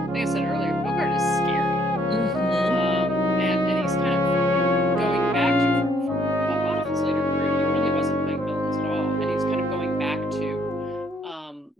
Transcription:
0.00 2.30 C#2 soft
0.08 0.83 F3 soft
0.08 0.45 C#4 soft
0.08 0.82 F4 medium
0.08 0.86 F5 medium
0.46 0.83 D#4 soft
0.84 2.31 F3 soft
0.84 1.61 F4 soft
0.84 1.98 G#4 medium
0.84 1.98 G#5 medium
1.59 1.98 C#4 soft
1.97 2.36 A#3 soft
1.97 2.37 C#4 medium
1.97 2.34 C#5 medium
2.34 3.80 C2 soft
2.34 3.07 F#3 soft
2.34 2.71 C4 soft
2.34 3.08 D#4 medium
2.34 3.08 D#5 medium
2.72 3.10 F4 medium
3.09 3.85 F#3 medium
3.09 3.83 D#4 medium
3.09 3.84 D#4 medium
3.09 3.82 D#5 medium
3.82 4.59 C#2 medium
3.82 5.17 F3 medium
3.82 4.94 C#4 medium
3.82 4.55 F4 medium
3.82 4.97 C#5 medium
4.57 5.35 C2 soft
4.57 5.35 F4 medium
4.94 5.35 G#3 medium
4.94 5.34 G#4 medium
5.33 5.83 A#1 medium
5.33 5.71 C#4 medium
5.33 6.55 C#4 medium
5.33 5.83 F4 medium
5.33 5.82 F5 medium
5.71 6.11 C4 medium
6.09 6.81 G#1 soft
6.09 6.47 C#4 medium
6.09 6.80 D#4 medium
6.09 6.81 D#5 medium
6.47 6.84 F4 medium
6.84 8.40 F#1 soft
6.84 8.35 C#4 medium
6.84 7.22 D#4 medium
6.84 8.34 D#4 medium
6.84 8.35 C#5 medium
7.23 7.60 C#4 soft
7.61 8.10 A#3 soft
8.37 11.15 G#1 soft
8.37 11.05 C4 medium
8.37 11.05 C4 soft
8.37 9.06 D#4 soft
8.37 11.05 C5 medium
9.16 9.52 G#4 soft
9.55 9.95 F4 soft
9.94 10.34 D#4 soft
10.32 10.72 G#4 soft
10.71 11.12 F4 soft
11.10 11.32 F#4 soft

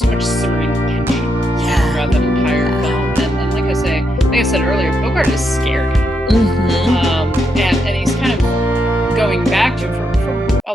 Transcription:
0.00 1.04 A#1 medium
0.00 1.04 A#2 medium
0.00 2.06 A#3 medium
0.00 2.08 D4 soft
0.00 4.16 F5 medium
0.00 kick loud
0.00 closed hi-hat medium
0.04 1.05 A#3 medium
0.04 1.05 D4 medium
0.04 2.10 F4 medium
0.04 1.08 G4 medium
0.04 2.11 A#4 medium
0.04 4.18 D5 medium
0.04 2.11 D6 medium
0.38 closed hi-hat soft
0.75 closed hi-hat soft
1.07 1.73 A#1 medium
1.07 2.10 D4 medium
1.07 2.10 F4 medium
1.07 2.13 A#4 medium
1.07 snare medium
1.07 clap medium
1.07 closed hi-hat medium
1.42 closed hi-hat soft
1.77 2.09 A#1 medium
1.77 kick medium
1.77 closed hi-hat soft
2.08 3.13 B1 medium
2.08 4.15 G3 medium
2.08 4.16 B3 soft
2.08 4.17 D4 soft
2.08 6.26 G4 medium
2.08 4.19 B5 medium
2.12 3.13 B2 medium
2.12 4.18 F4 soft
2.12 3.14 F4 medium
2.12 3.14 G4 medium
2.12 4.19 B4 medium
2.12 2.82 D5 loud
2.12 kick loud
2.12 closed hi-hat medium
2.47 closed hi-hat soft
2.82 3.17 B4 medium
2.82 closed hi-hat soft
3.16 3.82 B1 medium
3.16 4.18 D4 medium
3.16 3.95 G4 medium
3.16 snare medium
3.16 clap medium
3.16 closed hi-hat medium
3.51 closed hi-hat soft
3.85 4.18 B1 medium
3.85 closed hi-hat soft
4.18 5.22 C2 medium
4.18 5.22 C3 medium
4.18 6.25 C4 medium
4.18 6.26 E4 medium
4.18 8.36 C5 medium
4.18 6.28 E5 medium
4.18 8.35 C6 medium
4.18 kick loud
4.18 closed hi-hat medium
4.22 5.23 C4 medium
4.22 5.23 E4 medium
4.22 6.28 G4 medium
4.22 5.22 A4 loud
4.56 closed hi-hat soft
4.92 closed hi-hat soft
5.24 5.95 C2 medium
5.24 6.27 C4 medium
5.24 6.27 E4 medium
5.24 6.30 G4 medium
5.24 snare medium
5.24 clap medium
5.24 closed hi-hat medium
5.60 closed hi-hat medium
5.95 6.27 E1 medium
5.95 kick medium
5.95 closed hi-hat soft
6.27 7.31 F1 medium
6.27 8.34 C4 medium
6.27 8.36 F4 soft
6.27 8.37 A4 medium
6.27 8.38 F5 medium
6.27 kick loud
6.31 7.67 C4 medium
6.31 7.67 F4 medium
6.31 7.70 A4 medium
6.31 8.37 A4 medium
6.31 snare soft
6.68 snare medium
6.86 snare soft
7.02 snare medium
7.35 8.01 F1 medium
7.35 snare medium
7.35 clap medium
7.55 snare medium
7.72 snare medium
8.05 8.37 A1 medium
8.05 snare medium
8.24 snare medium
8.37 9.06 A#1 medium
8.37 10.44 F3 medium
8.37 10.45 D4 soft
8.37 10.48 D5 medium
8.37 10.60 F5 soft
8.37 10.47 A5 soft
8.37 10.60 D6 medium
8.37 kick medium
8.37 crash medium
8.41 9.41 A#3 soft
8.41 9.42 A#3 loud
8.41 9.42 D4 medium
8.41 10.46 F4 soft
8.41 9.42 F4 medium
8.41 9.41 A#4 medium
8.41 8.48 C#5 soft
8.41 10.46 A5 soft
8.51 10.51 D5 medium
8.75 closed hi-hat soft
9.10 10.45 A1 medium
9.10 closed hi-hat soft
9.45 9.61 F3 medium
9.45 10.46 A3 medium
9.45 10.47 D4 medium
9.45 10.15 F4 medium
9.45 snare medium
9.45 closed hi-hat medium
9.80 10.16 F3 medium
9.80 closed hi-hat soft
10.14 10.50 G3 medium
10.14 10.50 G4 medium
10.14 kick medium
10.14 closed hi-hat soft
10.47 10.60 G1 medium
10.47 10.60 G2 soft
10.47 10.60 G3 medium
10.47 10.54 A#3 soft
10.47 10.60 D4 soft
10.47 10.60 F4 soft
10.47 10.60 B4 medium
10.47 10.60 G5 soft
10.47 kick loud
10.47 closed hi-hat medium
10.52 10.60 B3 soft
10.52 10.60 B3 medium
10.52 10.60 D4 medium
10.52 10.60 G4 soft
10.52 10.60 G4 medium
10.52 10.60 D5 medium

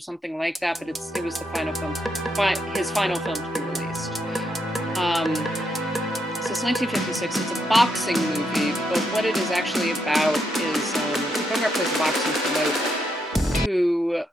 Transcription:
0.55 3.72 E2 medium
0.55 6.91 E3 medium
0.55 3.72 G4 medium
0.55 10.11 B4 medium
0.55 closed hi-hat medium
0.75 closed hi-hat medium
0.95 closed hi-hat medium
1.15 cross-stick medium
1.15 closed hi-hat medium
1.35 closed hi-hat medium
1.55 cross-stick medium
1.55 closed hi-hat medium
1.75 closed hi-hat medium
1.95 closed hi-hat medium
2.06 cross-stick medium
2.15 closed hi-hat medium
2.26 cross-stick medium
2.35 closed hi-hat medium
2.55 closed hi-hat medium
2.75 cross-stick medium
2.75 closed hi-hat medium
2.95 closed hi-hat medium
3.15 closed hi-hat medium
3.26 cross-stick soft
3.35 closed hi-hat medium
3.55 cross-stick medium
3.55 closed hi-hat medium
3.75 6.92 A2 medium
3.75 6.92 C4 medium
3.75 closed hi-hat medium
3.95 closed hi-hat soft
4.15 closed hi-hat medium
4.35 cross-stick medium
4.35 closed hi-hat medium
4.55 closed hi-hat medium
4.75 cross-stick medium
4.75 closed hi-hat medium
4.95 closed hi-hat medium
5.15 closed hi-hat medium
5.26 cross-stick medium
5.35 closed hi-hat medium
5.46 cross-stick medium
5.55 closed hi-hat soft
5.75 closed hi-hat medium
5.95 cross-stick medium
5.95 closed hi-hat soft
6.15 closed hi-hat medium
6.35 closed hi-hat soft
6.46 cross-stick medium
6.55 closed hi-hat medium
6.75 cross-stick medium
6.75 closed hi-hat soft
6.95 10.12 B2 medium
6.95 10.12 F#3 medium
6.95 10.12 E4 medium
6.95 snare medium
6.95 closed hi-hat medium
6.95 riser medium
7.15 closed hi-hat medium
7.35 snare soft
7.35 closed hi-hat medium
7.55 closed hi-hat medium
7.75 snare medium
7.75 closed hi-hat medium
7.95 closed hi-hat medium
8.15 snare medium
8.15 closed hi-hat medium
8.35 closed hi-hat soft
8.55 snare medium
8.55 closed hi-hat medium
8.75 closed hi-hat medium
8.95 snare medium
8.95 closed hi-hat medium
9.15 closed hi-hat medium
9.35 snare medium
9.35 closed hi-hat medium
9.55 closed hi-hat soft
9.75 snare medium
9.75 closed hi-hat medium
9.95 closed hi-hat medium
10.15 13.32 G2 medium
10.15 13.32 G3 medium
10.15 13.32 A4 medium
10.15 13.32 B4 medium
10.15 snare medium
10.15 closed hi-hat medium
10.35 snare medium
10.35 closed hi-hat medium
10.55 snare medium
10.55 closed hi-hat medium
10.75 snare medium
10.75 closed hi-hat medium
10.95 snare medium
10.95 closed hi-hat medium
11.15 snare medium
11.15 closed hi-hat medium
11.35 snare medium
11.35 closed hi-hat medium
11.55 snare medium
11.55 closed hi-hat medium
11.75 snare medium
11.75 closed hi-hat medium
11.86 snare medium
11.95 snare medium
11.95 closed hi-hat medium
12.06 snare medium
12.15 snare loud
12.15 closed hi-hat medium
12.26 snare medium
12.35 snare loud
12.35 closed hi-hat medium
12.46 snare medium
12.55 snare loud
12.55 closed hi-hat medium
12.66 snare medium
12.75 snare loud
12.75 closed hi-hat medium
12.86 snare medium
13.35 13.66 E1 medium
13.35 13.66 E3 medium
13.35 13.66 E4 medium
13.35 13.66 G4 medium
13.35 13.66 B4 medium
13.35 kick loud
13.35 closed hi-hat medium
13.35 crash loud
13.35 sub drop medium
13.55 13.63 E4 medium
13.55 13.63 B4 medium
13.55 13.63 E5 loud
13.55 closed hi-hat medium

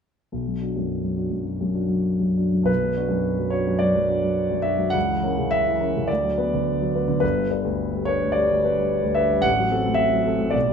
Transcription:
0.32 1.42 B1 soft
0.47 0.70 F#3 soft
0.61 0.74 D4 soft
0.61 0.75 F#4 soft
0.76 1.21 F#2 soft
1.04 1.26 F#3 soft
1.17 1.30 D4 soft
1.17 1.30 F#4 soft
1.30 1.54 F#2 soft
1.44 1.69 F#3 soft
1.61 1.85 F#2 soft
1.74 1.89 D4 soft
1.74 1.89 F#4 soft
1.88 2.40 F#3 soft
2.20 2.47 F#2 soft
2.37 2.52 D4 soft
2.37 2.52 F#4 soft
2.53 2.69 F#3 soft
2.63 3.76 B1 soft
2.63 3.53 B4 medium
2.83 3.06 F#3 soft
2.96 3.10 D4 soft
2.96 3.10 F#4 soft
3.09 3.56 F#2 soft
3.39 3.62 F#3 soft
3.50 3.66 D4 soft
3.50 3.66 F#4 soft
3.50 3.80 C#5 medium
3.67 3.90 F#2 soft
3.79 4.04 F#3 soft
3.79 4.64 D5 medium
3.95 4.18 F#2 soft
4.09 4.22 D4 soft
4.09 4.22 F#4 soft
4.23 4.69 F#3 soft
4.51 4.74 F#2 soft
4.62 4.78 D4 soft
4.62 4.78 F#4 soft
4.62 4.93 E5 medium
4.78 4.94 F#3 soft
4.90 6.05 C#2 soft
4.90 5.50 F#5 medium
5.07 5.31 E3 soft
5.23 5.36 C#4 soft
5.23 5.36 A#4 soft
5.38 5.84 C#3 soft
5.51 6.08 E5 medium
5.68 5.90 E3 soft
5.80 5.93 C#4 soft
5.80 5.93 A#4 soft
5.97 6.10 C#3 soft
6.08 7.19 D2 soft
6.08 6.93 D5 medium
6.24 6.46 F#3 soft
6.38 6.50 B3 soft
6.38 6.50 B4 soft
6.54 6.97 D3 soft
6.81 7.03 F#3 soft
6.95 7.07 B3 soft
6.95 7.08 B4 soft
7.08 7.22 D3 soft
7.20 8.32 G1 soft
7.20 7.50 B4 medium
7.37 7.60 G3 soft
7.51 7.64 D4 soft
7.51 7.64 B4 soft
7.65 8.10 D2 soft
7.93 8.15 G3 soft
8.05 8.20 D4 soft
8.05 8.20 B4 soft
8.05 8.34 C#5 medium
8.23 8.44 D2 soft
8.32 8.57 G3 soft
8.32 9.15 D5 medium
8.50 8.71 D2 soft
8.64 8.76 D4 soft
8.64 8.76 B4 soft
8.77 9.20 G3 soft
9.03 9.25 D2 soft
9.15 9.29 D4 soft
9.15 9.29 B4 soft
9.15 9.43 E5 medium
9.31 9.45 G3 soft
9.41 10.49 A1 soft
9.41 9.98 F#5 medium
9.58 9.80 F#3 soft
9.71 9.84 C4 soft
9.71 9.84 A4 soft
9.85 10.30 A2 soft
9.94 10.52 E5 medium
10.13 10.35 F#3 soft
10.26 10.39 C4 soft
10.26 10.39 A4 soft
10.39 10.53 A2 soft
10.50 10.72 B1 soft
10.50 10.72 D5 medium
10.66 10.72 G3 soft

